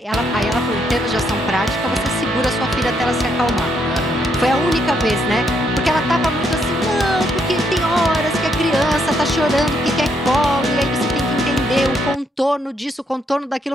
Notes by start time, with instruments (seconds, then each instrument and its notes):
0.13 picked electric bass E1, overdriven electric guitar E2 B2, distorted electric guitar E3 G#3 B3 E4, kick, open hi-hat
0.32 picked electric bass E1, overdriven electric guitar E2 B2, distorted electric guitar E3 G#3 B3 E4
0.42 kick
0.51 picked electric bass E1, overdriven electric guitar E2 B2, distorted electric guitar E3 G#3 B3 E4, kick, open hi-hat
0.71 picked electric bass E1, overdriven electric guitar E2 B2, distorted electric guitar E3 G#3 B3 E4
0.89 picked electric bass E1, overdriven electric guitar E2 B2, distorted electric guitar E3 G#3 B3 E4, kick, open hi-hat
1.09 picked electric bass E1, overdriven electric guitar E2 B2, distorted electric guitar E3 G#3 B3 E4
1.19 kick
1.28 picked electric bass G#1, overdriven electric guitar E2 B2, distorted electric guitar E3 G#3 B3 E4, kick, open hi-hat
1.49 picked electric bass A1, distorted electric guitar A2 E3 A3 C#4 E4
1.67 picked electric bass A1, distorted electric guitar A2 E3 A3 C#4 E4, kick, open hi-hat
1.87 picked electric bass F#2, distorted electric guitar A2 E3 A3 C#4 E4
1.97 kick
2.06 picked electric bass A1, distorted electric guitar A2 E3 A3 C#4 E4, kick, open hi-hat
2.25 picked electric bass A1, distorted electric guitar A2 E3 A3 C#4 E4
2.44 picked electric bass A1, distorted electric guitar A2 E3 A3 C#4 E4, kick, open hi-hat
2.64 picked electric bass A1, distorted electric guitar A2 E3 A3 C#4 E4
2.73 kick
2.82 picked electric bass D#2, distorted electric guitar A2 E3 A3 C#4 E4, kick, open hi-hat
3.01 picked electric bass E1, overdriven electric guitar E2 B2, distorted electric guitar E3 G#3 B3 E4
3.20 picked electric bass E1, overdriven electric guitar E2 B2, distorted electric guitar E3 G#3 B3 E4, kick, open hi-hat
3.39 picked electric bass E1, overdriven electric guitar E2 B2, distorted electric guitar E3 G#3 B3 E4
3.49 kick
3.58 picked electric bass E1, overdriven electric guitar E2 B2, distorted electric guitar E3 G#3 B3 E4, kick, open hi-hat
3.77 picked electric bass E1, overdriven electric guitar E2 B2, distorted electric guitar E3 G#3 B3 E4
3.96 picked electric bass E1, overdriven electric guitar E2 B2, distorted electric guitar E3 G#3 B3 E4, kick, open hi-hat
4.14 picked electric bass E1, overdriven electric guitar E2 B2, distorted electric guitar E3 G#3 B3 E4
4.25 kick
4.33 picked electric bass C#2, overdriven electric guitar E2 B2, distorted electric guitar E3 G#3 B3 E4, kick, open hi-hat
4.53 picked electric bass B1, distorted electric guitar B2 D#3 F#3 B3 D#4
4.71 picked electric bass B1, distorted electric guitar B2 D#3 F#3 B3 D#4, kick, open hi-hat
4.91 picked electric bass A2, distorted electric guitar B2 D#3 F#3 B3 D#4
5.01 kick
5.10 picked electric bass B1, distorted electric guitar B2 D#3 F#3 B3 D#4, kick, open hi-hat
5.28 picked electric bass B1, distorted electric guitar B2 D#3 F#3 B3 D#4
5.47 picked electric bass B1, distorted electric guitar B2 D#3 F#3 B3 D#4, kick, open hi-hat
5.66 picked electric bass B1, distorted electric guitar B2 D#3 F#3 B3 D#4
5.77 kick
5.85 picked electric bass A1, distorted electric guitar B2 D#3 F#3 B3 D#4, kick, open hi-hat
6.04 picked electric bass B1, distorted electric guitar B2 D#3 F#3 B3 D#4
6.23 picked electric bass E1, overdriven electric guitar E2 B2, distorted electric guitar E3 G#3 B3 E4, kick, open hi-hat
6.42 picked electric bass E1, overdriven electric guitar E2 B2, distorted electric guitar E3 G#3 B3 E4, snare
6.53 kick
6.61 picked electric bass E1, overdriven electric guitar E2 B2, distorted electric guitar E3 G#3 B3 E4, kick, open hi-hat
6.80 picked electric bass E1, overdriven electric guitar E2 B2, distorted electric guitar E3 G#3 B3 E4, snare
7.00 picked electric bass E1, overdriven electric guitar E2 B2, distorted electric guitar E3 G#3 B3 E4, kick, open hi-hat
7.19 picked electric bass E1, overdriven electric guitar E2 B2, distorted electric guitar E3 G#3 B3 E4, snare
7.29 kick
7.38 picked electric bass G#1, overdriven electric guitar E2 B2, distorted electric guitar E3 G#3 B3 E4, kick, open hi-hat
7.57 picked electric bass A1, distorted electric guitar A2 E3 A3 C#4 E4, snare
7.77 picked electric bass A1, distorted electric guitar A2 E3 A3 C#4 E4, kick, open hi-hat
7.95 picked electric bass F#2, distorted electric guitar A2 E3 A3 C#4 E4, snare
8.05 kick
8.15 picked electric bass A1, distorted electric guitar A2 E3 A3 C#4 E4, kick, open hi-hat
8.34 picked electric bass A1, distorted electric guitar A2 E3 A3 C#4 E4, snare
8.53 picked electric bass A1, distorted electric guitar A2 E3 A3 C#4 E4, kick, open hi-hat
8.73 picked electric bass A1, distorted electric guitar A2 E3 A3 C#4 E4, snare
8.82 kick
8.92 picked electric bass F#1, distorted electric guitar A2 E3 A3 C#4 E4, kick, open hi-hat
9.09 picked electric bass E1, overdriven electric guitar E2 B2, distorted electric guitar E3 G#3 B3, snare
9.13 distorted electric guitar E4
9.27 picked electric bass E1, overdriven electric guitar E2 B2, distorted electric guitar E3 G#3 B3 E4, kick, open hi-hat
9.47 picked electric bass E1, overdriven electric guitar E2 B2, distorted electric guitar E3 G#3 B3 E4, snare
9.58 kick
9.66 picked electric bass E1, overdriven electric guitar E2 B2, distorted electric guitar E3 G#3 B3, kick, open hi-hat
9.70 distorted electric guitar E4
9.86 picked electric bass E1, overdriven electric guitar E2 B2, distorted electric guitar E3 G#3 B3 E4, snare
10.05 picked electric bass E1, overdriven electric guitar E2 B2, distorted electric guitar E3 G#3 B3 E4, kick, open hi-hat
10.24 picked electric bass E1, overdriven electric guitar E2 B2, distorted electric guitar E3 G#3 B3 E4, snare
10.35 kick
10.43 picked electric bass E1, overdriven electric guitar E2 B2, distorted electric guitar E3 G#3 B3 E4, kick, open hi-hat
10.62 picked electric bass B1, distorted electric guitar B2 D#3 F#3 B3 D#4, snare
10.81 picked electric bass B1, distorted electric guitar B2 D#3 F#3 B3 D#4, kick, open hi-hat
11.01 picked electric bass A2, distorted electric guitar B2 D#3 F#3 B3 D#4, snare
11.10 kick
11.19 picked electric bass B1, distorted electric guitar B2 D#3 F#3 B3 D#4, kick, open hi-hat
11.37 picked electric bass B1, distorted electric guitar B2 D#3 F#3 B3 D#4, snare
11.57 picked electric bass B1, distorted electric guitar B2 D#3 F#3 B3 D#4, kick, open hi-hat
11.76 picked electric bass B1, distorted electric guitar B2 D#3 F#3 B3 D#4, snare
11.86 kick
11.94 picked electric bass A1, distorted electric guitar B2 D#3 F#3 B3 D#4, kick, snare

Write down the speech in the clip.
Ela, aí ela falou: em termos de ação prática, você segura a sua filha até ela se acalmar. Aham. Foi a única vez, né? Porque ela tava muito assim, não, porque tem horas que a criança tá chorando porque quer colo, e aí você tem que entender o contorno disso, o contorno daquilo.